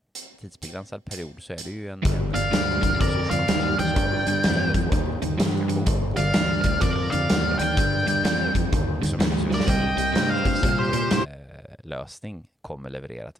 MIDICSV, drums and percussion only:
0, 0, Header, 1, 2, 480
1, 0, Start_track
1, 0, Key_signature, -2, "minor"
1, 0, Tempo, 476948
1, 144, Time_signature, 4, 2, 24, 8
1, 11334, End_track
2, 0, Start_track
2, 0, Title_t, "Drums"
2, 152, Note_on_c, 9, 42, 55
2, 253, Note_off_c, 9, 42, 0
2, 629, Note_on_c, 9, 42, 51
2, 730, Note_off_c, 9, 42, 0
2, 1118, Note_on_c, 9, 42, 54
2, 1219, Note_off_c, 9, 42, 0
2, 1590, Note_on_c, 9, 42, 53
2, 1691, Note_off_c, 9, 42, 0
2, 2065, Note_on_c, 9, 36, 107
2, 2065, Note_on_c, 9, 42, 78
2, 2165, Note_off_c, 9, 36, 0
2, 2166, Note_off_c, 9, 42, 0
2, 2370, Note_on_c, 9, 42, 56
2, 2471, Note_off_c, 9, 42, 0
2, 2548, Note_on_c, 9, 42, 76
2, 2553, Note_on_c, 9, 38, 100
2, 2648, Note_off_c, 9, 42, 0
2, 2653, Note_off_c, 9, 38, 0
2, 2848, Note_on_c, 9, 36, 67
2, 2851, Note_on_c, 9, 42, 64
2, 2949, Note_off_c, 9, 36, 0
2, 2952, Note_off_c, 9, 42, 0
2, 3026, Note_on_c, 9, 36, 106
2, 3027, Note_on_c, 9, 42, 73
2, 3126, Note_off_c, 9, 36, 0
2, 3128, Note_off_c, 9, 42, 0
2, 3333, Note_on_c, 9, 42, 61
2, 3434, Note_off_c, 9, 42, 0
2, 3506, Note_on_c, 9, 42, 81
2, 3511, Note_on_c, 9, 38, 108
2, 3607, Note_off_c, 9, 42, 0
2, 3612, Note_off_c, 9, 38, 0
2, 3815, Note_on_c, 9, 42, 53
2, 3916, Note_off_c, 9, 42, 0
2, 3988, Note_on_c, 9, 42, 83
2, 3989, Note_on_c, 9, 36, 112
2, 4089, Note_off_c, 9, 42, 0
2, 4090, Note_off_c, 9, 36, 0
2, 4294, Note_on_c, 9, 42, 55
2, 4395, Note_off_c, 9, 42, 0
2, 4464, Note_on_c, 9, 42, 62
2, 4469, Note_on_c, 9, 38, 91
2, 4565, Note_off_c, 9, 42, 0
2, 4570, Note_off_c, 9, 38, 0
2, 4774, Note_on_c, 9, 36, 73
2, 4775, Note_on_c, 9, 42, 58
2, 4875, Note_off_c, 9, 36, 0
2, 4876, Note_off_c, 9, 42, 0
2, 4950, Note_on_c, 9, 42, 71
2, 4951, Note_on_c, 9, 36, 102
2, 5051, Note_off_c, 9, 42, 0
2, 5052, Note_off_c, 9, 36, 0
2, 5255, Note_on_c, 9, 42, 52
2, 5356, Note_off_c, 9, 42, 0
2, 5431, Note_on_c, 9, 42, 72
2, 5436, Note_on_c, 9, 38, 97
2, 5532, Note_off_c, 9, 42, 0
2, 5537, Note_off_c, 9, 38, 0
2, 5730, Note_on_c, 9, 42, 52
2, 5831, Note_off_c, 9, 42, 0
2, 5902, Note_on_c, 9, 42, 83
2, 5906, Note_on_c, 9, 36, 113
2, 6002, Note_off_c, 9, 42, 0
2, 6007, Note_off_c, 9, 36, 0
2, 6205, Note_on_c, 9, 42, 57
2, 6305, Note_off_c, 9, 42, 0
2, 6377, Note_on_c, 9, 42, 69
2, 6382, Note_on_c, 9, 38, 103
2, 6478, Note_off_c, 9, 42, 0
2, 6483, Note_off_c, 9, 38, 0
2, 6680, Note_on_c, 9, 42, 59
2, 6687, Note_on_c, 9, 36, 74
2, 6781, Note_off_c, 9, 42, 0
2, 6787, Note_off_c, 9, 36, 0
2, 6855, Note_on_c, 9, 42, 77
2, 6862, Note_on_c, 9, 36, 95
2, 6956, Note_off_c, 9, 42, 0
2, 6962, Note_off_c, 9, 36, 0
2, 7170, Note_on_c, 9, 42, 55
2, 7270, Note_off_c, 9, 42, 0
2, 7342, Note_on_c, 9, 42, 83
2, 7347, Note_on_c, 9, 38, 100
2, 7443, Note_off_c, 9, 42, 0
2, 7448, Note_off_c, 9, 38, 0
2, 7643, Note_on_c, 9, 42, 59
2, 7743, Note_off_c, 9, 42, 0
2, 7823, Note_on_c, 9, 36, 109
2, 7824, Note_on_c, 9, 42, 86
2, 7924, Note_off_c, 9, 36, 0
2, 7925, Note_off_c, 9, 42, 0
2, 8127, Note_on_c, 9, 42, 59
2, 8228, Note_off_c, 9, 42, 0
2, 8301, Note_on_c, 9, 42, 73
2, 8306, Note_on_c, 9, 38, 95
2, 8402, Note_off_c, 9, 42, 0
2, 8407, Note_off_c, 9, 38, 0
2, 8605, Note_on_c, 9, 36, 75
2, 8608, Note_on_c, 9, 42, 53
2, 8706, Note_off_c, 9, 36, 0
2, 8708, Note_off_c, 9, 42, 0
2, 8783, Note_on_c, 9, 36, 99
2, 8783, Note_on_c, 9, 42, 76
2, 8883, Note_off_c, 9, 36, 0
2, 8884, Note_off_c, 9, 42, 0
2, 9089, Note_on_c, 9, 42, 56
2, 9190, Note_off_c, 9, 42, 0
2, 9260, Note_on_c, 9, 42, 67
2, 9265, Note_on_c, 9, 38, 106
2, 9361, Note_off_c, 9, 42, 0
2, 9366, Note_off_c, 9, 38, 0
2, 9574, Note_on_c, 9, 38, 53
2, 9662, Note_off_c, 9, 38, 0
2, 9662, Note_on_c, 9, 38, 77
2, 9740, Note_on_c, 9, 36, 112
2, 9740, Note_on_c, 9, 42, 81
2, 9763, Note_off_c, 9, 38, 0
2, 9841, Note_off_c, 9, 36, 0
2, 9841, Note_off_c, 9, 42, 0
2, 10044, Note_on_c, 9, 42, 53
2, 10145, Note_off_c, 9, 42, 0
2, 10219, Note_on_c, 9, 42, 63
2, 10224, Note_on_c, 9, 38, 97
2, 10320, Note_off_c, 9, 42, 0
2, 10325, Note_off_c, 9, 38, 0
2, 10521, Note_on_c, 9, 36, 71
2, 10523, Note_on_c, 9, 42, 56
2, 10621, Note_off_c, 9, 36, 0
2, 10623, Note_off_c, 9, 42, 0
2, 10699, Note_on_c, 9, 36, 99
2, 10700, Note_on_c, 9, 42, 83
2, 10800, Note_off_c, 9, 36, 0
2, 10801, Note_off_c, 9, 42, 0
2, 11000, Note_on_c, 9, 42, 52
2, 11101, Note_off_c, 9, 42, 0
2, 11179, Note_on_c, 9, 42, 80
2, 11184, Note_on_c, 9, 38, 109
2, 11279, Note_off_c, 9, 42, 0
2, 11284, Note_off_c, 9, 38, 0
2, 11334, End_track
0, 0, End_of_file